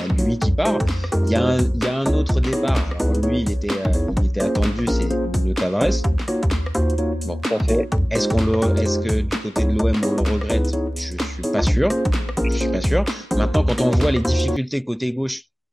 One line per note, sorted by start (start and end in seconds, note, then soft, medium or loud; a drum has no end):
0.10 kick loud
0.18 0.31 A#3 medium
0.18 0.31 D#4 medium
0.18 0.31 F4 medium
0.18 0.31 F#4 medium
0.18 0.31 C#5 medium
0.18 open hi-hat loud
0.42 0.54 F2 loud
0.42 kick loud
0.42 closed hi-hat medium
0.65 0.78 G#3 medium
0.65 0.78 D#4 medium
0.65 0.78 F4 medium
0.65 0.78 G4 medium
0.65 0.78 C5 loud
0.65 cross-stick medium
0.65 open hi-hat loud
0.80 1.10 F2 medium
0.80 kick loud
0.80 closed hi-hat medium
0.89 snare loud
0.89 closed hi-hat medium
1.04 cross-stick medium
1.12 1.80 F2 loud
1.12 1.30 G#3 medium
1.12 1.30 D#4 medium
1.12 1.30 F4 medium
1.12 1.30 G4 medium
1.12 1.30 A#4 medium
1.12 open hi-hat loud
1.27 closed hi-hat medium
1.35 1.48 G#3 medium
1.35 1.48 D#4 medium
1.35 1.48 F4 medium
1.35 1.48 G4 medium
1.35 1.48 C5 medium
1.35 closed hi-hat medium
1.59 kick loud
1.59 open hi-hat loud
1.82 snare loud
1.82 closed hi-hat medium
2.06 2.26 C#2 loud
2.06 2.19 B3 medium
2.06 2.19 D#4 medium
2.06 2.19 E4 medium
2.06 2.19 G#4 medium
2.06 2.19 C#5 medium
2.06 open hi-hat loud
2.29 2.42 C#2 loud
2.29 kick loud
2.29 closed hi-hat medium
2.44 snare medium
2.53 2.66 B3 medium
2.53 2.66 D#4 medium
2.53 2.66 E4 medium
2.53 2.66 G#4 medium
2.53 2.66 C#5 loud
2.53 cross-stick medium
2.53 open hi-hat loud
2.68 2.97 C#2 medium
2.68 kick loud
2.68 closed hi-hat medium
2.76 snare loud
2.76 closed hi-hat medium
2.91 cross-stick medium
3.00 3.68 C#2 medium
3.00 3.18 B3 medium
3.00 3.18 D#4 medium
3.00 3.18 E4 medium
3.00 3.18 G#4 medium
3.00 3.18 B4 loud
3.00 open hi-hat loud
3.15 closed hi-hat medium
3.23 3.36 B3 medium
3.23 3.36 D#4 medium
3.23 3.36 E4 medium
3.23 3.36 G#4 medium
3.23 3.36 C#5 medium
3.23 closed hi-hat medium
3.46 kick medium
3.46 open hi-hat loud
3.70 snare loud
3.70 closed hi-hat medium
3.85 3.95 B1 medium
3.85 kick loud
3.93 4.06 E2 medium
3.93 4.06 B3 medium
3.93 4.06 D#4 medium
3.93 4.06 E4 medium
3.93 4.06 G#4 medium
3.93 4.06 C#5 medium
3.93 open hi-hat medium
4.08 4.15 G#1 medium
4.17 4.29 A#1 loud
4.17 kick loud
4.17 closed hi-hat medium
4.40 4.53 A#3 medium
4.40 4.53 C#4 medium
4.40 4.53 F4 medium
4.40 4.53 G#4 medium
4.40 4.53 C5 loud
4.40 cross-stick medium
4.40 open hi-hat loud
4.55 4.85 A#1 medium
4.55 kick medium
4.55 closed hi-hat medium
4.64 snare loud
4.64 closed hi-hat medium
4.79 cross-stick medium
4.87 5.55 A#1 medium
4.87 5.05 A#3 medium
4.87 5.05 C#4 medium
4.87 5.05 F4 medium
4.87 5.05 G#4 medium
4.87 5.05 A#4 loud
4.87 open hi-hat loud
5.02 closed hi-hat medium
5.10 5.23 A#3 medium
5.10 5.23 C#4 medium
5.10 5.23 F4 medium
5.10 5.23 G#4 medium
5.10 5.23 C5 medium
5.10 closed hi-hat medium
5.34 kick loud
5.34 open hi-hat loud
5.57 snare loud
5.57 closed hi-hat medium
5.81 6.01 A#1 loud
5.81 5.94 A#3 medium
5.81 5.94 C#4 medium
5.81 5.94 F4 medium
5.81 5.94 G#4 medium
5.81 5.94 C5 medium
5.81 open hi-hat loud
6.04 6.17 D#2 loud
6.04 kick loud
6.04 closed hi-hat medium
6.19 snare medium
6.28 6.41 A#3 medium
6.28 6.41 D#4 medium
6.28 6.41 F4 medium
6.28 6.41 F#4 medium
6.28 6.41 C#5 loud
6.28 cross-stick medium
6.28 open hi-hat loud
6.43 6.72 D#2 medium
6.43 kick loud
6.43 closed hi-hat medium
6.51 snare loud
6.51 closed hi-hat medium
6.66 cross-stick medium
6.75 7.43 D#2 loud
6.75 6.93 A#3 medium
6.75 6.93 D#4 medium
6.75 6.93 F4 medium
6.75 6.93 F#4 medium
6.75 6.93 C5 medium
6.75 open hi-hat loud
6.90 closed hi-hat medium
6.98 7.11 A#3 medium
6.98 7.11 D#4 medium
6.98 7.11 F4 medium
6.98 7.11 F#4 medium
6.98 7.11 C#5 medium
6.98 closed hi-hat medium
7.21 open hi-hat loud
7.45 snare loud
7.45 closed hi-hat medium
7.60 kick loud
7.68 7.81 A#3 medium
7.68 7.81 D#4 medium
7.68 7.81 F4 medium
7.68 7.81 F#4 medium
7.68 7.81 C#5 medium
7.68 open hi-hat loud
7.92 8.04 F2 loud
7.92 kick loud
7.92 closed hi-hat medium
8.15 8.28 G#3 medium
8.15 8.28 D#4 medium
8.15 8.28 F4 medium
8.15 8.28 G4 medium
8.15 8.28 C5 loud
8.15 cross-stick medium
8.15 open hi-hat loud
8.30 8.60 F2 medium
8.30 kick medium
8.30 closed hi-hat medium
8.39 snare loud
8.39 closed hi-hat medium
8.54 cross-stick medium
8.62 9.30 F2 loud
8.62 8.80 G#3 medium
8.62 8.80 D#4 medium
8.62 8.80 F4 medium
8.62 8.80 G4 medium
8.62 8.80 A#4 loud
8.62 open hi-hat loud
8.77 closed hi-hat medium
8.86 8.98 G#3 medium
8.86 8.98 D#4 medium
8.86 8.98 F4 medium
8.86 8.98 G4 medium
8.86 8.98 C5 medium
8.86 closed hi-hat medium
9.09 kick medium
9.09 open hi-hat loud
9.32 snare loud
9.32 closed hi-hat medium
9.56 9.76 C#2 loud
9.56 9.69 B3 medium
9.56 9.69 D#4 medium
9.56 9.69 E4 medium
9.56 9.69 G#4 medium
9.56 9.69 C#5 medium
9.56 open hi-hat loud
9.79 9.92 C#2 loud
9.79 closed hi-hat medium
9.94 snare medium
10.03 10.16 B3 medium
10.03 10.16 D#4 medium
10.03 10.16 E4 medium
10.03 10.16 G#4 medium
10.03 10.16 C#5 medium
10.03 cross-stick medium
10.03 open hi-hat loud
10.18 10.47 C#2 medium
10.18 closed hi-hat medium
10.26 snare loud
10.26 closed hi-hat medium
10.41 cross-stick medium
10.50 11.37 C#2 medium
10.50 10.68 B3 medium
10.50 10.68 D#4 medium
10.50 10.68 E4 medium
10.50 10.68 G#4 medium
10.50 10.68 B4 medium
10.50 open hi-hat loud
10.65 closed hi-hat medium
10.73 10.86 B3 medium
10.73 10.86 D#4 medium
10.73 10.86 E4 medium
10.73 10.86 G#4 medium
10.73 10.86 C#5 medium
10.73 closed hi-hat medium
10.96 open hi-hat loud
11.11 closed hi-hat soft
11.20 snare loud
11.20 closed hi-hat medium
11.35 11.42 B1 loud
11.43 11.56 B3 medium
11.43 11.56 D#4 medium
11.43 11.56 E4 medium
11.43 11.56 G#4 medium
11.43 11.56 C#5 medium
11.43 open hi-hat loud
11.58 11.65 C#2 medium
11.67 11.79 A#1 loud
11.67 kick loud
11.67 closed hi-hat medium
11.90 12.03 A#3 medium
11.90 12.03 C#4 medium
11.90 12.03 F4 medium
11.90 12.03 G#4 medium
11.90 12.03 C5 loud
11.90 cross-stick medium
11.90 open hi-hat loud
12.05 12.35 A#1 medium
12.05 kick loud
12.05 closed hi-hat medium
12.14 snare loud
12.14 closed hi-hat medium
12.29 cross-stick medium
12.37 13.05 A#1 loud
12.37 12.55 A#3 medium
12.37 12.55 C#4 medium
12.37 12.55 F4 medium
12.37 12.55 G#4 medium
12.37 12.55 A#4 medium
12.37 open hi-hat loud
12.52 closed hi-hat medium
12.61 12.74 A#3 medium
12.61 12.74 C#4 medium
12.61 12.74 F4 medium
12.61 12.74 G#4 medium
12.61 12.74 C5 medium
12.61 closed hi-hat medium
12.84 kick loud
12.84 open hi-hat loud
13.08 snare loud
13.08 closed hi-hat medium
13.31 13.51 A#1 medium
13.31 13.44 A#3 medium
13.31 13.44 C#4 medium
13.31 13.44 F4 medium
13.31 13.44 G#4 medium
13.31 13.44 C5 medium
13.31 open hi-hat loud
13.54 13.67 D#2 loud
13.54 kick loud
13.54 closed hi-hat medium
13.69 snare medium
13.78 13.91 A#3 medium
13.78 13.91 D#4 medium
13.78 13.91 F4 medium
13.78 13.91 F#4 medium
13.78 13.91 C#5 loud
13.78 cross-stick medium
13.78 open hi-hat loud
13.93 14.22 D#2 medium
13.93 kick loud
13.93 closed hi-hat medium
14.01 snare loud
14.01 closed hi-hat medium
14.16 cross-stick medium
14.25 14.56 D#2 medium
14.25 14.43 A#3 medium
14.25 14.43 D#4 medium
14.25 14.43 F4 medium
14.25 14.43 F#4 medium
14.25 14.43 C5 loud
14.25 open hi-hat loud
14.40 closed hi-hat medium
14.48 14.56 A#3 medium
14.48 14.56 D#4 medium
14.48 14.56 F4 medium
14.48 14.56 F#4 medium
14.48 14.56 C#5 medium
14.48 closed hi-hat medium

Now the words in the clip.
a lui qui part. Il y a un, il y a un autre départ. Alors lui, il était, euh, il était attendu, c'est Nuno Tavares. Bon, ça fait. Est-ce qu'on le, est-ce que du côté de l'OM on le regrette? Je suis pas sûr. Je suis pas sûr. Maintenant, quand on voit les difficultés côté gauche